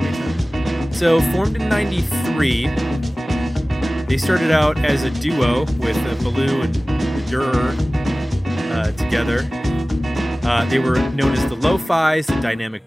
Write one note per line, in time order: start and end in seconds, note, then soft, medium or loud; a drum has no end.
0.00 0.10 F#2 medium
0.00 0.20 C#3 medium
0.00 0.12 B3 soft
0.00 0.12 D#4 medium
0.00 0.12 F#4 medium
0.00 snare soft
0.00 high conga medium
0.00 shekere soft
0.12 0.29 E3 medium
0.12 0.30 B3 medium
0.12 0.30 D#4 medium
0.12 0.30 F#4 medium
0.12 open hi-hat medium
0.12 high conga medium
0.12 low conga medium
0.12 shekere medium
0.26 0.37 E2 medium
0.26 0.36 D#3 medium
0.26 snare soft
0.26 closed hi-hat soft
0.26 shekere soft
0.39 muted fingered electric bass stroke soft
0.39 kick loud
0.39 snare soft
0.39 closed hi-hat medium
0.39 low conga medium
0.39 shekere medium
0.53 1.01 C#2 medium
0.53 0.73 D#3 medium
0.53 0.64 B3 soft
0.53 0.64 D#4 soft
0.53 0.65 F#4 medium
0.53 kick medium
0.53 shekere soft
0.65 0.82 E3 medium
0.65 0.82 B3 medium
0.65 0.82 D#4 medium
0.65 0.83 F#4 medium
0.65 snare medium
0.65 closed hi-hat medium
0.65 shekere medium
0.80 1.00 C#3 medium
0.80 closed hi-hat soft
0.80 shekere soft
0.91 snare soft
0.91 closed hi-hat medium
0.91 high conga medium
0.91 shekere medium
1.06 1.15 B2 medium
1.06 1.18 B3 soft
1.06 1.18 D#4 medium
1.06 1.18 F#4 medium
1.06 muted fingered electric bass stroke soft
1.06 closed hi-hat soft
1.06 shekere soft
1.18 1.43 C#2 medium
1.18 1.39 C#3 medium
1.18 1.35 E3 medium
1.18 1.36 B3 medium
1.18 1.36 D#4 medium
1.18 1.36 F#4 medium
1.18 kick medium
1.18 closed hi-hat soft
1.18 high conga medium
1.18 shekere medium
1.33 closed hi-hat soft
1.33 shekere soft
1.45 1.93 C#2 loud
1.45 1.65 D#3 medium
1.45 kick medium
1.45 closed hi-hat medium
1.45 shekere medium
1.59 1.70 B3 soft
1.59 1.70 D#4 medium
1.59 1.70 F#4 medium
1.59 closed hi-hat soft
1.59 shekere soft
1.71 1.91 C#3 medium
1.71 1.88 E3 medium
1.71 1.88 B3 medium
1.71 1.88 D#4 medium
1.71 1.89 F#4 medium
1.71 snare medium
1.71 closed hi-hat soft
1.71 high conga medium
1.71 shekere medium
1.85 snare soft
1.85 closed hi-hat soft
1.85 shekere soft
1.98 2.22 F#2 loud
1.98 2.09 B2 medium
1.98 kick medium
1.98 snare soft
1.98 closed hi-hat medium
1.98 shekere medium
2.11 2.32 C#3 medium
2.11 2.23 B3 medium
2.11 2.23 D#4 medium
2.11 2.24 F#4 medium
2.11 closed hi-hat soft
2.11 high conga medium
2.11 shekere soft
2.24 2.41 E3 medium
2.24 2.41 B3 medium
2.24 2.41 D#4 medium
2.24 2.42 F#4 medium
2.24 closed hi-hat medium
2.24 high conga medium
2.24 low conga medium
2.24 shekere medium
2.38 2.49 E2 medium
2.38 2.47 D#3 medium
2.38 closed hi-hat soft
2.38 shekere soft
2.50 muted fingered electric bass stroke soft
2.50 kick loud
2.50 closed hi-hat medium
2.50 low conga medium
2.50 shekere medium
2.64 3.13 C#2 medium
2.64 2.84 D#3 medium
2.64 2.75 B3 medium
2.64 2.75 D#4 medium
2.64 2.76 F#4 medium
2.64 kick medium
2.64 shekere soft
2.76 2.94 E3 medium
2.76 2.94 B3 medium
2.76 2.94 D#4 medium
2.76 2.94 F#4 medium
2.76 snare medium
2.76 closed hi-hat medium
2.76 low conga medium
2.76 shekere medium
2.91 3.11 C#3 medium
2.91 closed hi-hat soft
2.91 high conga medium
2.91 shekere soft
3.03 closed hi-hat medium
3.03 high conga medium
3.03 shekere medium
3.17 3.26 B2 medium
3.17 3.27 B3 soft
3.17 3.27 D#4 soft
3.17 3.28 F#4 soft
3.17 muted fingered electric bass stroke soft
3.17 closed hi-hat soft
3.17 shekere soft
3.28 3.54 C#2 medium
3.28 3.49 C#3 medium
3.28 3.46 E3 medium
3.28 3.46 B3 medium
3.28 3.46 D#4 medium
3.28 3.46 F#4 medium
3.28 kick medium
3.28 open hi-hat medium
3.28 high conga medium
3.28 shekere medium
3.45 shekere soft
3.55 4.04 C#2 medium
3.55 3.75 D#3 medium
3.55 kick medium
3.55 closed hi-hat medium
3.55 shekere medium
3.70 3.81 B3 soft
3.70 3.81 D#4 soft
3.70 3.82 F#4 medium
3.70 kick medium
3.70 closed hi-hat soft
3.70 shekere soft
3.81 4.02 C#3 medium
3.81 3.99 E3 medium
3.81 4.00 B3 medium
3.81 4.00 D#4 medium
3.81 4.00 F#4 medium
3.81 snare medium
3.81 closed hi-hat medium
3.81 high conga medium
3.81 shekere medium
3.98 closed hi-hat soft
3.98 shekere soft
4.08 4.34 F#2 medium
4.08 4.19 B2 medium
4.08 kick medium
4.08 closed hi-hat medium
4.08 shekere medium
4.22 4.43 C#3 medium
4.22 4.35 B3 soft
4.22 4.35 D#4 medium
4.22 4.35 F#4 medium
4.22 snare soft
4.22 high conga medium
4.22 shekere soft
4.35 4.53 B3 medium
4.35 4.53 D#4 medium
4.35 4.53 F#4 medium
4.35 snare soft
4.35 open hi-hat medium
4.35 shekere medium
4.49 4.62 E2 medium
4.49 4.58 D#3 medium
4.49 closed hi-hat soft
4.49 low conga medium
4.49 shekere soft
4.62 kick medium
4.62 closed hi-hat medium
4.62 low conga medium
4.62 shekere medium
4.76 5.25 C#2 medium
4.76 4.96 D#3 medium
4.76 4.87 B3 medium
4.76 4.88 F#4 medium
4.76 muted clean electric guitar stroke soft
4.76 kick medium
4.76 shekere soft
4.88 5.06 E3 medium
4.88 5.06 B3 medium
4.88 5.06 D#4 medium
4.88 5.06 F#4 medium
4.88 snare medium
4.88 closed hi-hat soft
4.88 shekere medium
5.02 5.22 C#3 medium
5.02 snare soft
5.02 closed hi-hat soft
5.02 high conga medium
5.02 shekere soft
5.14 closed hi-hat medium
5.14 high conga medium
5.14 shekere medium
5.29 5.38 B2 medium
5.29 5.40 B3 soft
5.29 5.40 D#4 medium
5.29 5.40 F#4 medium
5.29 muted fingered electric bass stroke soft
5.29 snare soft
5.29 closed hi-hat soft
5.29 shekere soft
5.40 5.66 C#2 medium
5.40 5.60 C#3 medium
5.40 5.58 E3 medium
5.40 5.58 B3 medium
5.40 5.58 D#4 medium
5.40 5.59 F#4 medium
5.40 kick medium
5.40 closed hi-hat soft
5.40 high conga medium
5.40 shekere medium
5.55 closed hi-hat soft
5.55 shekere soft
5.67 6.16 C#2 medium
5.67 5.87 D#3 medium
5.67 kick medium
5.67 closed hi-hat medium
5.67 high conga medium
5.67 shekere medium
5.81 5.93 B3 soft
5.81 5.94 D#4 medium
5.81 5.94 F#4 medium
5.81 snare soft
5.81 closed hi-hat soft
5.81 shekere soft
5.93 6.14 C#3 medium
5.93 6.11 E3 medium
5.93 6.11 B3 medium
5.93 6.12 D#4 medium
5.93 6.12 F#4 medium
5.93 snare medium
5.93 closed hi-hat medium
5.93 high conga medium
5.93 shekere medium
6.08 snare soft
6.08 closed hi-hat soft
6.08 shekere soft
6.20 6.45 F#2 loud
6.20 6.31 B2 medium
6.20 kick medium
6.20 snare soft
6.20 closed hi-hat medium
6.20 shekere medium
6.35 6.55 C#3 medium
6.35 6.46 D#4 soft
6.35 6.46 F#4 medium
6.35 muted clean electric guitar stroke soft
6.35 closed hi-hat soft
6.35 high conga medium
6.35 shekere soft
6.47 6.64 E3 medium
6.47 6.64 B3 medium
6.47 6.65 D#4 medium
6.47 6.65 F#4 medium
6.47 closed hi-hat medium
6.47 low conga medium
6.47 shekere medium
6.62 6.73 E2 medium
6.62 6.71 D#3 medium
6.62 closed hi-hat soft
6.62 shekere soft
6.73 kick medium
6.73 closed hi-hat medium
6.73 low conga medium
6.73 shekere medium
6.88 7.37 C#2 medium
6.88 7.08 D#3 medium
6.88 6.98 B3 medium
6.88 6.98 D#4 soft
6.88 7.00 F#4 medium
6.88 kick medium
6.88 shekere soft
6.99 7.16 E3 medium
6.99 7.17 B3 medium
6.99 7.17 D#4 medium
6.99 closed hi-hat soft
6.99 low conga medium
6.99 shekere medium
7.03 snare medium
7.15 7.35 C#3 medium
7.15 snare soft
7.15 closed hi-hat soft
7.15 shekere soft
7.27 closed hi-hat medium
7.27 high conga medium
7.27 shekere medium
7.40 7.50 B2 medium
7.40 7.52 B3 soft
7.40 7.52 D#4 soft
7.40 7.53 F#4 medium
7.40 muted fingered electric bass stroke soft
7.40 closed hi-hat soft
7.40 shekere soft
7.52 7.77 C#2 medium
7.52 7.73 C#3 medium
7.52 7.70 E3 medium
7.52 7.70 B3 medium
7.52 7.70 D#4 medium
7.52 7.71 F#4 medium
7.52 kick medium
7.52 open hi-hat medium
7.52 high conga medium
7.52 shekere medium
7.68 snare soft
7.68 shekere soft
7.79 8.28 C#2 loud
7.79 7.99 D#3 medium
7.79 kick medium
7.79 closed hi-hat medium
7.79 shekere medium
7.94 8.04 B3 soft
7.94 8.05 D#4 medium
7.94 8.05 F#4 medium
7.94 kick medium
7.94 closed hi-hat soft
7.94 shekere soft
8.05 8.25 C#3 medium
8.05 8.23 E3 medium
8.05 8.23 B3 medium
8.05 8.23 D#4 medium
8.05 8.23 F#4 medium
8.05 snare medium
8.05 closed hi-hat soft
8.05 high conga medium
8.05 shekere medium
8.19 snare soft
8.19 closed hi-hat soft
8.19 shekere soft
8.31 8.56 F#2 loud
8.31 8.43 B2 medium
8.31 kick medium
8.31 closed hi-hat medium
8.31 shekere medium
8.45 8.66 C#3 medium
8.45 8.56 B3 soft
8.45 8.56 F#4 medium
8.45 snare soft
8.45 high conga medium
8.45 shekere soft
8.57 8.75 E3 medium
8.57 8.75 B3 medium
8.57 8.75 D#4 medium
8.57 8.75 F#4 medium
8.57 open hi-hat medium
8.57 low conga medium
8.57 shekere medium
8.73 8.84 E2 medium
8.73 8.82 D#3 medium
8.73 closed hi-hat soft
8.73 shekere soft
8.84 muted fingered electric bass stroke soft
8.84 kick medium
8.84 closed hi-hat medium
8.84 low conga medium
8.84 shekere medium
8.98 9.48 C#2 medium
8.98 9.20 D#3 medium
8.98 9.11 B3 soft
8.98 9.11 D#4 medium
8.98 9.11 F#4 medium
8.98 kick medium
8.98 shekere soft
9.11 9.28 E3 medium
9.11 9.29 B3 medium
9.11 9.29 D#4 medium
9.11 9.29 F#4 medium
9.11 snare medium
9.11 closed hi-hat medium
9.11 shekere medium
9.25 9.45 C#3 medium
9.25 snare soft
9.25 closed hi-hat soft
9.25 high conga medium
9.25 shekere soft
9.38 closed hi-hat medium
9.38 high conga medium
9.38 shekere medium
9.51 9.61 B2 medium
9.51 9.63 B3 soft
9.51 9.64 D#4 soft
9.51 9.63 F#4 medium
9.51 muted fingered electric bass stroke soft
9.51 closed hi-hat soft
9.51 shekere soft
9.63 9.88 C#2 medium
9.63 9.84 C#3 medium
9.63 9.81 E3 medium
9.63 9.81 F#4 medium
9.63 muted clean electric guitar stroke medium
9.63 kick medium
9.63 closed hi-hat soft
9.63 high conga medium
9.63 shekere medium
9.79 closed hi-hat soft
9.79 shekere soft
9.89 10.39 C#2 medium
9.89 10.10 D#3 medium
9.89 kick medium
9.89 closed hi-hat medium
9.89 high conga medium
9.89 shekere medium
10.03 10.15 B3 soft
10.03 10.15 D#4 medium
10.03 10.16 F#4 medium
10.03 closed hi-hat soft
10.03 shekere soft
10.15 10.36 C#3 medium
10.15 10.34 E3 medium
10.15 10.33 B3 medium
10.15 10.34 D#4 medium
10.15 10.34 F#4 medium
10.15 snare medium
10.15 closed hi-hat medium
10.15 high conga medium
10.15 shekere medium
10.31 closed hi-hat soft
10.31 shekere soft
10.42 10.68 F#2 loud
10.42 10.54 B2 medium
10.42 kick medium
10.42 closed hi-hat medium
10.42 shekere medium
10.57 10.78 C#3 medium
10.57 10.69 B3 soft
10.57 10.70 D#4 medium
10.57 10.70 F#4 medium
10.57 snare soft
10.57 closed hi-hat soft
10.57 high conga medium
10.57 shekere soft
10.69 10.87 E3 medium
10.69 10.87 B3 medium
10.69 10.87 F#4 medium
10.69 closed hi-hat soft
10.69 low conga medium
10.69 shekere medium
10.85 10.97 E2 medium
10.85 10.94 D#3 medium
10.85 closed hi-hat soft
10.85 shekere soft
10.95 11.08 C#2 medium
10.95 11.06 B2 medium
10.95 11.06 C#3 medium
10.95 11.06 E3 medium
10.95 11.05 B3 medium
10.95 11.05 C#4 medium
10.95 11.05 E4 medium
10.95 kick medium
10.95 snare medium
10.95 high conga medium
10.95 shekere medium
11.21 11.34 C#2 medium
11.21 11.32 B2 medium
11.21 11.32 C#3 medium
11.21 11.32 E3 medium
11.21 11.31 B3 medium
11.21 11.31 C#4 medium
11.21 11.32 E4 medium
11.21 kick medium
11.21 snare medium
11.21 high conga loud
11.21 shekere medium
11.35 11.46 C#2 medium
11.35 11.45 B2 medium
11.35 11.45 C#3 medium
11.35 11.45 E3 medium
11.35 11.45 B3 medium
11.35 11.45 C#4 loud
11.35 11.45 E4 medium
11.35 kick medium
11.35 snare medium
11.35 high conga medium
11.35 shekere loud
11.62 11.73 C#2 medium
11.62 11.71 B2 medium
11.62 11.71 C#3 medium
11.62 11.71 E3 medium
11.62 11.71 B3 medium
11.62 11.72 C#4 medium
11.62 11.71 E4 medium
11.62 kick medium
11.62 snare medium
11.62 high conga loud
11.62 shekere medium
12.27 12.39 C#2 medium
12.27 12.38 B2 medium
12.27 12.38 C#3 medium
12.27 12.38 E3 medium
12.27 12.38 B3 medium
12.27 12.38 C#4 medium
12.27 12.38 E4 medium
12.27 kick medium
12.27 snare medium
12.27 high conga medium
12.27 shekere medium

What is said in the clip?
makes sense. So, formed in '93, they started out as a duo with uh, Ballew and Dederer uh, together. Uh, they were known as the Lo-Fi's, the dynamic